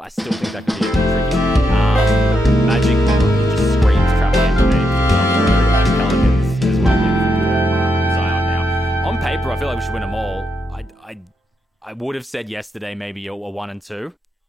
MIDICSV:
0, 0, Header, 1, 7, 480
1, 0, Start_track
1, 0, Key_signature, -1, "major"
1, 0, Tempo, 378310
1, 1190, Time_signature, 4, 2, 24, 8
1, 15703, End_track
2, 0, Start_track
2, 0, Title_t, "Trumpet section"
2, 0, Program_c, 0, 61
2, 3887, Note_on_c, 0, 70, 65
2, 3889, Note_on_c, 0, 76, 67
2, 3889, Note_on_c, 0, 80, 76
2, 3891, Note_on_c, 0, 72, 71
2, 4005, Note_off_c, 0, 70, 0
2, 4007, Note_off_c, 0, 76, 0
2, 4007, Note_off_c, 0, 80, 0
2, 4008, Note_off_c, 0, 72, 0
2, 5013, Note_on_c, 0, 79, 94
2, 5014, Note_on_c, 0, 72, 69
2, 5016, Note_on_c, 0, 69, 75
2, 5016, Note_on_c, 0, 77, 76
2, 6357, Note_off_c, 0, 79, 0
2, 6358, Note_off_c, 0, 72, 0
2, 6359, Note_off_c, 0, 69, 0
2, 6359, Note_off_c, 0, 77, 0
2, 7253, Note_on_c, 0, 76, 80
2, 7256, Note_on_c, 0, 69, 79
2, 7256, Note_on_c, 0, 79, 90
2, 7257, Note_on_c, 0, 77, 73
2, 7369, Note_off_c, 0, 76, 0
2, 7371, Note_off_c, 0, 69, 0
2, 7371, Note_off_c, 0, 77, 0
2, 7371, Note_off_c, 0, 79, 0
2, 8693, Note_on_c, 0, 69, 83
2, 8694, Note_on_c, 0, 79, 98
2, 8698, Note_on_c, 0, 76, 70
2, 13723, Note_off_c, 0, 69, 0
2, 13724, Note_off_c, 0, 79, 0
2, 13726, Note_off_c, 0, 76, 0
2, 15703, End_track
3, 0, Start_track
3, 0, Title_t, "Saxophone section"
3, 0, Program_c, 1, 65
3, 1040, Note_on_c, 1, 55, 53
3, 1043, Note_on_c, 1, 60, 53
3, 1045, Note_on_c, 1, 64, 55
3, 1045, Note_on_c, 1, 69, 65
3, 1188, Note_off_c, 1, 55, 0
3, 1190, Note_off_c, 1, 60, 0
3, 1191, Note_off_c, 1, 69, 0
3, 1192, Note_off_c, 1, 64, 0
3, 1210, Note_on_c, 1, 67, 63
3, 1210, Note_on_c, 1, 72, 77
3, 1212, Note_on_c, 1, 64, 62
3, 1213, Note_on_c, 1, 57, 66
3, 1646, Note_off_c, 1, 67, 0
3, 1646, Note_off_c, 1, 72, 0
3, 1648, Note_off_c, 1, 57, 0
3, 1648, Note_off_c, 1, 64, 0
3, 1687, Note_on_c, 1, 67, 73
3, 1687, Note_on_c, 1, 76, 78
3, 1688, Note_on_c, 1, 60, 77
3, 1688, Note_on_c, 1, 69, 80
3, 1985, Note_off_c, 1, 69, 0
3, 1988, Note_off_c, 1, 60, 0
3, 1988, Note_off_c, 1, 67, 0
3, 1988, Note_off_c, 1, 76, 0
3, 2001, Note_on_c, 1, 69, 70
3, 2002, Note_on_c, 1, 60, 65
3, 2004, Note_on_c, 1, 74, 69
3, 2005, Note_on_c, 1, 67, 65
3, 2468, Note_off_c, 1, 67, 0
3, 2469, Note_off_c, 1, 69, 0
3, 2470, Note_off_c, 1, 60, 0
3, 2471, Note_off_c, 1, 74, 0
3, 2483, Note_on_c, 1, 64, 77
3, 2483, Note_on_c, 1, 67, 66
3, 2485, Note_on_c, 1, 57, 68
3, 2488, Note_on_c, 1, 72, 89
3, 2917, Note_off_c, 1, 64, 0
3, 2917, Note_off_c, 1, 67, 0
3, 2919, Note_off_c, 1, 57, 0
3, 2920, Note_off_c, 1, 72, 0
3, 2950, Note_on_c, 1, 70, 88
3, 2952, Note_on_c, 1, 56, 75
3, 2952, Note_on_c, 1, 63, 68
3, 2952, Note_on_c, 1, 64, 76
3, 4833, Note_off_c, 1, 64, 0
3, 4843, Note_on_c, 1, 55, 69
3, 4843, Note_on_c, 1, 60, 72
3, 4848, Note_on_c, 1, 64, 68
3, 4848, Note_on_c, 1, 69, 77
3, 4862, Note_off_c, 1, 70, 0
3, 4863, Note_off_c, 1, 56, 0
3, 4863, Note_off_c, 1, 63, 0
3, 5329, Note_off_c, 1, 55, 0
3, 5329, Note_off_c, 1, 60, 0
3, 5332, Note_off_c, 1, 64, 0
3, 5332, Note_off_c, 1, 69, 0
3, 5503, Note_on_c, 1, 64, 78
3, 5503, Note_on_c, 1, 72, 88
3, 5504, Note_on_c, 1, 67, 77
3, 5506, Note_on_c, 1, 57, 80
3, 5643, Note_off_c, 1, 64, 0
3, 5643, Note_off_c, 1, 72, 0
3, 5644, Note_off_c, 1, 67, 0
3, 5645, Note_off_c, 1, 57, 0
3, 5802, Note_on_c, 1, 77, 96
3, 5805, Note_on_c, 1, 60, 83
3, 5808, Note_on_c, 1, 67, 82
3, 5808, Note_on_c, 1, 69, 81
3, 8330, Note_off_c, 1, 77, 0
3, 8331, Note_off_c, 1, 60, 0
3, 8332, Note_off_c, 1, 67, 0
3, 8332, Note_off_c, 1, 69, 0
3, 15703, End_track
4, 0, Start_track
4, 0, Title_t, "Steel-string acoustic guitar"
4, 0, Program_c, 2, 25
4, 1190, Note_on_c, 2, 53, 46
4, 1201, Note_on_c, 2, 57, 50
4, 1212, Note_on_c, 2, 64, 45
4, 1221, Note_on_c, 2, 67, 48
4, 1516, Note_off_c, 2, 53, 0
4, 1522, Note_off_c, 2, 57, 0
4, 1528, Note_off_c, 2, 64, 0
4, 1532, Note_off_c, 2, 67, 0
4, 1671, Note_on_c, 2, 53, 57
4, 1677, Note_on_c, 2, 57, 52
4, 1688, Note_on_c, 2, 64, 53
4, 1689, Note_on_c, 2, 67, 52
4, 1996, Note_off_c, 2, 53, 0
4, 2000, Note_off_c, 2, 57, 0
4, 2005, Note_off_c, 2, 64, 0
4, 2006, Note_off_c, 2, 67, 0
4, 2153, Note_on_c, 2, 53, 43
4, 2169, Note_on_c, 2, 57, 42
4, 2182, Note_on_c, 2, 64, 41
4, 2192, Note_on_c, 2, 67, 44
4, 2477, Note_off_c, 2, 53, 0
4, 2485, Note_off_c, 2, 57, 0
4, 2492, Note_off_c, 2, 64, 0
4, 2497, Note_off_c, 2, 67, 0
4, 2633, Note_on_c, 2, 53, 46
4, 2639, Note_on_c, 2, 57, 57
4, 2650, Note_on_c, 2, 64, 60
4, 2656, Note_on_c, 2, 67, 53
4, 2957, Note_off_c, 2, 53, 0
4, 2960, Note_off_c, 2, 57, 0
4, 2965, Note_off_c, 2, 64, 0
4, 2968, Note_off_c, 2, 67, 0
4, 3107, Note_on_c, 2, 48, 47
4, 3121, Note_on_c, 2, 56, 47
4, 3135, Note_on_c, 2, 58, 55
4, 3140, Note_on_c, 2, 64, 49
4, 3434, Note_off_c, 2, 48, 0
4, 3441, Note_off_c, 2, 56, 0
4, 3448, Note_off_c, 2, 58, 0
4, 3450, Note_off_c, 2, 64, 0
4, 3585, Note_on_c, 2, 48, 63
4, 3598, Note_on_c, 2, 56, 61
4, 3605, Note_on_c, 2, 58, 60
4, 3612, Note_on_c, 2, 64, 71
4, 3913, Note_off_c, 2, 48, 0
4, 3919, Note_off_c, 2, 56, 0
4, 3923, Note_off_c, 2, 58, 0
4, 3926, Note_off_c, 2, 64, 0
4, 4054, Note_on_c, 2, 48, 47
4, 4066, Note_on_c, 2, 56, 50
4, 4075, Note_on_c, 2, 58, 40
4, 4088, Note_on_c, 2, 64, 52
4, 4387, Note_off_c, 2, 48, 0
4, 4393, Note_off_c, 2, 56, 0
4, 4398, Note_off_c, 2, 58, 0
4, 4404, Note_off_c, 2, 64, 0
4, 4532, Note_on_c, 2, 48, 59
4, 4544, Note_on_c, 2, 56, 56
4, 4554, Note_on_c, 2, 58, 59
4, 4562, Note_on_c, 2, 64, 64
4, 4866, Note_off_c, 2, 48, 0
4, 4872, Note_off_c, 2, 56, 0
4, 4877, Note_off_c, 2, 58, 0
4, 4881, Note_off_c, 2, 64, 0
4, 5008, Note_on_c, 2, 53, 46
4, 5018, Note_on_c, 2, 57, 45
4, 5025, Note_on_c, 2, 64, 52
4, 5040, Note_on_c, 2, 67, 57
4, 5344, Note_off_c, 2, 53, 0
4, 5349, Note_off_c, 2, 57, 0
4, 5352, Note_off_c, 2, 64, 0
4, 5360, Note_off_c, 2, 67, 0
4, 5497, Note_on_c, 2, 53, 56
4, 5504, Note_on_c, 2, 57, 60
4, 5514, Note_on_c, 2, 64, 53
4, 5515, Note_on_c, 2, 67, 64
4, 5828, Note_off_c, 2, 53, 0
4, 5832, Note_off_c, 2, 57, 0
4, 5837, Note_off_c, 2, 64, 0
4, 5837, Note_off_c, 2, 67, 0
4, 5976, Note_on_c, 2, 53, 41
4, 5986, Note_on_c, 2, 57, 42
4, 6001, Note_on_c, 2, 64, 46
4, 6008, Note_on_c, 2, 67, 41
4, 6308, Note_off_c, 2, 53, 0
4, 6313, Note_off_c, 2, 57, 0
4, 6320, Note_off_c, 2, 64, 0
4, 6324, Note_off_c, 2, 67, 0
4, 6457, Note_on_c, 2, 53, 57
4, 6470, Note_on_c, 2, 57, 56
4, 6470, Note_on_c, 2, 64, 61
4, 6476, Note_on_c, 2, 67, 66
4, 6788, Note_off_c, 2, 53, 0
4, 6795, Note_off_c, 2, 57, 0
4, 6795, Note_off_c, 2, 64, 0
4, 6798, Note_off_c, 2, 67, 0
4, 6946, Note_on_c, 2, 53, 54
4, 6955, Note_on_c, 2, 57, 58
4, 6970, Note_on_c, 2, 64, 61
4, 6978, Note_on_c, 2, 67, 63
4, 7273, Note_off_c, 2, 53, 0
4, 7278, Note_off_c, 2, 57, 0
4, 7285, Note_off_c, 2, 64, 0
4, 7289, Note_off_c, 2, 67, 0
4, 7429, Note_on_c, 2, 53, 60
4, 7441, Note_on_c, 2, 57, 67
4, 7448, Note_on_c, 2, 64, 65
4, 7454, Note_on_c, 2, 67, 65
4, 7755, Note_off_c, 2, 53, 0
4, 7761, Note_off_c, 2, 57, 0
4, 7764, Note_off_c, 2, 64, 0
4, 7767, Note_off_c, 2, 67, 0
4, 7906, Note_on_c, 2, 53, 46
4, 7922, Note_on_c, 2, 57, 44
4, 7934, Note_on_c, 2, 64, 51
4, 7943, Note_on_c, 2, 67, 57
4, 8233, Note_off_c, 2, 53, 0
4, 8241, Note_off_c, 2, 57, 0
4, 8247, Note_off_c, 2, 64, 0
4, 8252, Note_off_c, 2, 67, 0
4, 8389, Note_on_c, 2, 53, 55
4, 8399, Note_on_c, 2, 57, 57
4, 8407, Note_on_c, 2, 64, 65
4, 8413, Note_on_c, 2, 67, 56
4, 8643, Note_off_c, 2, 53, 0
4, 8658, Note_on_c, 2, 53, 55
4, 8703, Note_off_c, 2, 57, 0
4, 8707, Note_off_c, 2, 64, 0
4, 8710, Note_off_c, 2, 67, 0
4, 8718, Note_on_c, 2, 57, 71
4, 8772, Note_on_c, 2, 64, 63
4, 8819, Note_on_c, 2, 67, 70
4, 13714, Note_off_c, 2, 53, 0
4, 13774, Note_off_c, 2, 57, 0
4, 13828, Note_off_c, 2, 64, 0
4, 13875, Note_off_c, 2, 67, 0
4, 15703, End_track
5, 0, Start_track
5, 0, Title_t, "Grand piano"
5, 0, Program_c, 3, 0
5, 3096, Note_on_c, 3, 52, 45
5, 3103, Note_on_c, 3, 56, 39
5, 3111, Note_on_c, 3, 58, 44
5, 3119, Note_on_c, 3, 63, 53
5, 3380, Note_off_c, 3, 52, 0
5, 3384, Note_off_c, 3, 56, 0
5, 3388, Note_off_c, 3, 58, 0
5, 3392, Note_off_c, 3, 63, 0
5, 3878, Note_on_c, 3, 52, 52
5, 3887, Note_on_c, 3, 56, 45
5, 3894, Note_on_c, 3, 58, 44
5, 3904, Note_on_c, 3, 63, 54
5, 4040, Note_off_c, 3, 52, 0
5, 4045, Note_off_c, 3, 56, 0
5, 4048, Note_off_c, 3, 58, 0
5, 4053, Note_off_c, 3, 63, 0
5, 5803, Note_on_c, 3, 52, 57
5, 5812, Note_on_c, 3, 55, 51
5, 5824, Note_on_c, 3, 57, 53
5, 5830, Note_on_c, 3, 60, 67
5, 5962, Note_off_c, 3, 52, 0
5, 5967, Note_off_c, 3, 55, 0
5, 5973, Note_off_c, 3, 57, 0
5, 5976, Note_off_c, 3, 60, 0
5, 6769, Note_on_c, 3, 52, 47
5, 6780, Note_on_c, 3, 55, 45
5, 6783, Note_on_c, 3, 57, 49
5, 6795, Note_on_c, 3, 62, 58
5, 6925, Note_off_c, 3, 52, 0
5, 6931, Note_off_c, 3, 55, 0
5, 6933, Note_off_c, 3, 57, 0
5, 6939, Note_off_c, 3, 62, 0
5, 7734, Note_on_c, 3, 52, 51
5, 7739, Note_on_c, 3, 55, 48
5, 7746, Note_on_c, 3, 57, 48
5, 7757, Note_on_c, 3, 60, 62
5, 7888, Note_off_c, 3, 52, 0
5, 7891, Note_off_c, 3, 55, 0
5, 7894, Note_off_c, 3, 57, 0
5, 7900, Note_off_c, 3, 60, 0
5, 8545, Note_on_c, 3, 41, 48
5, 8624, Note_on_c, 3, 53, 52
5, 8704, Note_on_c, 3, 55, 51
5, 8783, Note_on_c, 3, 57, 45
5, 8861, Note_on_c, 3, 64, 62
5, 9359, Note_on_c, 3, 67, 39
5, 9454, Note_on_c, 3, 72, 36
5, 9562, Note_on_c, 3, 76, 35
5, 9802, Note_on_c, 3, 84, 32
5, 9941, Note_on_c, 3, 88, 28
5, 10084, Note_on_c, 3, 91, 28
5, 13602, Note_off_c, 3, 41, 0
5, 13680, Note_off_c, 3, 53, 0
5, 13760, Note_off_c, 3, 55, 0
5, 13839, Note_off_c, 3, 57, 0
5, 13917, Note_off_c, 3, 64, 0
5, 14365, Note_off_c, 3, 67, 0
5, 14460, Note_off_c, 3, 72, 0
5, 14567, Note_off_c, 3, 76, 0
5, 14790, Note_off_c, 3, 84, 0
5, 14859, Note_off_c, 3, 88, 0
5, 14931, Note_off_c, 3, 91, 0
5, 15703, End_track
6, 0, Start_track
6, 0, Title_t, "Upright bass"
6, 0, Program_c, 4, 32
6, 1186, Note_on_c, 4, 29, 68
6, 1926, Note_off_c, 4, 29, 0
6, 1972, Note_on_c, 4, 28, 59
6, 2133, Note_off_c, 4, 28, 0
6, 2144, Note_on_c, 4, 33, 72
6, 3057, Note_off_c, 4, 33, 0
6, 3103, Note_on_c, 4, 36, 75
6, 4016, Note_off_c, 4, 36, 0
6, 4053, Note_on_c, 4, 32, 85
6, 4506, Note_off_c, 4, 32, 0
6, 4538, Note_on_c, 4, 36, 69
6, 4988, Note_off_c, 4, 36, 0
6, 5014, Note_on_c, 4, 29, 81
6, 5932, Note_off_c, 4, 29, 0
6, 5976, Note_on_c, 4, 36, 80
6, 6427, Note_off_c, 4, 36, 0
6, 6466, Note_on_c, 4, 42, 68
6, 6912, Note_off_c, 4, 42, 0
6, 6942, Note_on_c, 4, 33, 71
6, 7390, Note_off_c, 4, 33, 0
6, 7420, Note_on_c, 4, 28, 73
6, 7869, Note_off_c, 4, 28, 0
6, 7903, Note_on_c, 4, 36, 82
6, 8656, Note_off_c, 4, 36, 0
6, 8697, Note_on_c, 4, 29, 73
6, 13702, Note_off_c, 4, 29, 0
6, 15703, End_track
7, 0, Start_track
7, 0, Title_t, "Drums"
7, 223, Note_on_c, 9, 38, 51
7, 350, Note_off_c, 9, 38, 0
7, 385, Note_on_c, 9, 38, 68
7, 512, Note_off_c, 9, 38, 0
7, 544, Note_on_c, 9, 38, 68
7, 671, Note_off_c, 9, 38, 0
7, 863, Note_on_c, 9, 38, 90
7, 990, Note_off_c, 9, 38, 0
7, 1023, Note_on_c, 9, 38, 83
7, 1150, Note_off_c, 9, 38, 0
7, 1186, Note_on_c, 9, 36, 28
7, 1188, Note_on_c, 9, 51, 50
7, 1313, Note_off_c, 9, 36, 0
7, 1315, Note_off_c, 9, 51, 0
7, 1663, Note_on_c, 9, 44, 53
7, 1663, Note_on_c, 9, 51, 61
7, 1790, Note_off_c, 9, 44, 0
7, 1790, Note_off_c, 9, 51, 0
7, 1971, Note_on_c, 9, 51, 60
7, 1973, Note_on_c, 9, 36, 60
7, 2097, Note_off_c, 9, 51, 0
7, 2099, Note_off_c, 9, 36, 0
7, 2628, Note_on_c, 9, 44, 54
7, 2628, Note_on_c, 9, 51, 50
7, 2755, Note_off_c, 9, 44, 0
7, 2755, Note_off_c, 9, 51, 0
7, 3105, Note_on_c, 9, 36, 30
7, 3111, Note_on_c, 9, 51, 53
7, 3232, Note_off_c, 9, 36, 0
7, 3238, Note_off_c, 9, 51, 0
7, 3411, Note_on_c, 9, 38, 43
7, 3538, Note_off_c, 9, 38, 0
7, 3580, Note_on_c, 9, 44, 59
7, 3580, Note_on_c, 9, 51, 65
7, 3707, Note_off_c, 9, 44, 0
7, 3707, Note_off_c, 9, 51, 0
7, 3887, Note_on_c, 9, 38, 46
7, 3887, Note_on_c, 9, 51, 37
7, 4014, Note_off_c, 9, 38, 0
7, 4014, Note_off_c, 9, 51, 0
7, 4059, Note_on_c, 9, 36, 30
7, 4062, Note_on_c, 9, 51, 51
7, 4185, Note_off_c, 9, 36, 0
7, 4189, Note_off_c, 9, 51, 0
7, 4535, Note_on_c, 9, 44, 45
7, 4535, Note_on_c, 9, 51, 52
7, 4662, Note_off_c, 9, 44, 0
7, 4662, Note_off_c, 9, 51, 0
7, 4848, Note_on_c, 9, 36, 73
7, 4850, Note_on_c, 9, 51, 68
7, 4974, Note_off_c, 9, 36, 0
7, 4977, Note_off_c, 9, 51, 0
7, 5504, Note_on_c, 9, 44, 60
7, 5504, Note_on_c, 9, 51, 64
7, 5631, Note_off_c, 9, 44, 0
7, 5631, Note_off_c, 9, 51, 0
7, 5811, Note_on_c, 9, 36, 38
7, 5813, Note_on_c, 9, 51, 36
7, 5938, Note_off_c, 9, 36, 0
7, 5940, Note_off_c, 9, 51, 0
7, 5981, Note_on_c, 9, 36, 27
7, 5982, Note_on_c, 9, 51, 50
7, 6108, Note_off_c, 9, 36, 0
7, 6109, Note_off_c, 9, 51, 0
7, 6461, Note_on_c, 9, 44, 52
7, 6461, Note_on_c, 9, 51, 62
7, 6588, Note_off_c, 9, 44, 0
7, 6588, Note_off_c, 9, 51, 0
7, 6776, Note_on_c, 9, 51, 42
7, 6903, Note_off_c, 9, 51, 0
7, 6941, Note_on_c, 9, 51, 59
7, 6944, Note_on_c, 9, 36, 26
7, 7068, Note_off_c, 9, 51, 0
7, 7071, Note_off_c, 9, 36, 0
7, 7425, Note_on_c, 9, 44, 57
7, 7425, Note_on_c, 9, 51, 61
7, 7552, Note_off_c, 9, 44, 0
7, 7552, Note_off_c, 9, 51, 0
7, 7738, Note_on_c, 9, 51, 56
7, 7865, Note_off_c, 9, 51, 0
7, 7908, Note_on_c, 9, 36, 26
7, 8035, Note_off_c, 9, 36, 0
7, 8393, Note_on_c, 9, 44, 45
7, 8393, Note_on_c, 9, 51, 58
7, 8520, Note_off_c, 9, 44, 0
7, 8520, Note_off_c, 9, 51, 0
7, 8699, Note_on_c, 9, 36, 53
7, 8702, Note_on_c, 9, 49, 55
7, 8826, Note_off_c, 9, 36, 0
7, 8829, Note_off_c, 9, 49, 0
7, 15703, End_track
0, 0, End_of_file